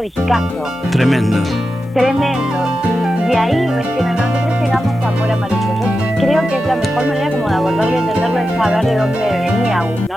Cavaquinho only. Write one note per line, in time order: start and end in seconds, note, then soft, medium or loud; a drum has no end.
0.16 0.32 D4 soft
0.16 0.32 A4 soft
0.16 0.32 D5 soft
0.16 0.32 F5 soft
0.34 0.49 A4 medium
0.34 0.49 D5 medium
0.34 0.49 F5 medium
0.49 muted cavaquinho stroke soft
0.65 0.82 A4 soft
0.65 0.82 D5 soft
0.65 0.81 F5 medium
0.83 0.99 D4 soft
0.83 0.99 A4 soft
0.83 0.99 D5 soft
0.83 0.99 F5 soft
1.00 1.32 A4 soft
1.00 1.31 D5 soft
1.00 1.30 F5 medium
1.32 1.49 A4 soft
1.32 1.48 D5 soft
1.32 1.48 F5 soft
1.50 1.81 D4 soft
1.50 1.82 A#4 soft
1.50 1.82 C5 soft
1.50 1.83 D5 soft
1.82 muted cavaquinho stroke soft
1.99 2.33 A#4 soft
1.99 2.32 C5 medium
1.99 2.32 D5 medium
2.34 2.49 A#4 soft
2.34 2.50 C5 medium
2.34 2.49 D5 medium
2.49 2.65 D4 soft
2.49 2.66 A#4 soft
2.49 2.65 C5 soft
2.49 2.64 D5 soft
2.65 2.83 A#4 soft
2.65 2.82 C5 medium
2.65 2.81 D5 medium
2.83 3.14 D4 medium
2.83 3.16 A4 medium
2.83 3.16 D5 medium
2.83 3.16 F5 medium
3.16 3.30 D4 soft
3.16 3.31 A4 soft
3.16 3.32 D5 soft
3.16 3.32 F5 medium
3.32 3.42 D4 medium
3.32 3.42 A4 medium
3.32 3.42 D5 medium
3.32 3.42 F5 medium
3.67 3.82 A4 soft
3.67 3.83 D5 soft
3.67 3.82 F5 soft
3.82 3.98 D4 medium
3.82 3.99 A4 medium
3.82 3.99 D5 medium
3.82 3.98 F5 medium
3.99 4.16 A4 soft
3.99 4.16 D5 soft
3.99 4.15 F5 soft
4.16 4.32 D4 medium
4.16 4.32 A#4 medium
4.16 4.33 C5 medium
4.16 4.33 D5 medium
4.34 4.43 D4 medium
4.34 4.43 A#4 medium
4.34 4.43 C5 medium
4.34 4.43 D5 medium
4.49 4.98 D4 soft
4.49 4.99 A#4 soft
4.49 4.99 C5 soft
4.49 4.99 D5 soft
5.01 5.16 A#4 soft
5.01 5.16 C5 soft
5.01 5.16 D5 soft
5.16 5.32 D4 medium
5.16 5.32 A#4 medium
5.16 5.32 C5 medium
5.16 5.31 D5 medium
5.32 5.49 A#4 soft
5.32 5.49 C5 soft
5.32 5.48 D5 soft
5.49 5.81 G4 medium
5.49 5.82 A4 medium
5.49 5.83 C#5 medium
5.49 5.83 E5 medium
5.83 5.97 G4 soft
5.83 5.98 A4 soft
5.83 5.98 C#5 soft
5.83 5.99 E5 soft
5.99 6.08 G4 medium
5.99 6.09 A4 medium
5.99 6.09 C#5 medium
5.99 6.09 E5 medium
6.33 6.48 A4 soft
6.33 6.49 C#5 soft
6.33 6.49 E5 soft
6.49 6.65 G4 medium
6.49 6.65 A4 medium
6.49 6.64 C#5 medium
6.49 6.63 E5 medium
6.64 6.82 A4 soft
6.64 6.81 C#5 soft
6.64 6.81 E5 soft
6.82 6.98 D4 medium
6.82 6.98 A4 medium
6.82 6.99 C5 medium
6.82 6.99 F5 medium
6.99 7.09 D4 medium
6.99 7.09 A4 medium
6.99 7.09 C5 medium
6.99 7.09 F5 medium
7.14 7.64 D4 soft
7.14 7.64 A4 soft
7.14 7.65 C5 soft
7.14 7.64 F5 soft
7.65 7.80 A4 soft
7.65 7.81 C5 soft
7.65 7.81 F5 soft
7.81 7.97 D4 medium
7.81 7.97 A4 medium
7.81 7.96 C5 medium
7.81 7.95 F5 medium
7.96 8.14 A4 soft
7.96 8.14 C5 soft
7.96 8.13 F5 soft
8.14 8.46 D#4 medium
8.14 8.47 A4 medium
8.14 8.47 C5 medium
8.14 8.48 F5 medium
8.47 8.62 D#4 soft
8.47 8.63 A4 soft
8.47 8.63 C5 soft
8.47 8.64 F5 soft
8.63 8.74 D#4 medium
8.63 8.74 A4 medium
8.63 8.74 C5 medium
8.63 8.74 F5 medium
8.98 9.13 A4 soft
8.98 9.14 C5 soft
8.98 9.14 F5 soft
9.13 9.30 D#4 medium
9.13 9.30 A4 medium
9.13 9.29 C5 medium
9.13 9.28 F5 medium
9.29 9.47 A4 soft
9.29 9.46 C5 soft
9.29 9.46 F5 soft
9.47 9.63 D4 medium
9.47 9.63 A#4 medium
9.47 9.64 D5 medium
9.47 9.64 G5 medium
9.64 9.74 D4 medium
9.64 9.74 A#4 medium
9.64 9.74 D5 medium
9.64 9.74 G5 medium
9.80 10.07 D4 soft
9.80 10.07 A#4 soft
9.80 10.07 D5 soft
9.80 10.07 G5 soft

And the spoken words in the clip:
discazo. Tremendo. Tremendo. Y, ahí recién en el 93 llegamos a Amor Amarillo. Yo creo que es la mejor manera como de abordarlo y entenderlo es saber de dónde venía Gus, ¿no?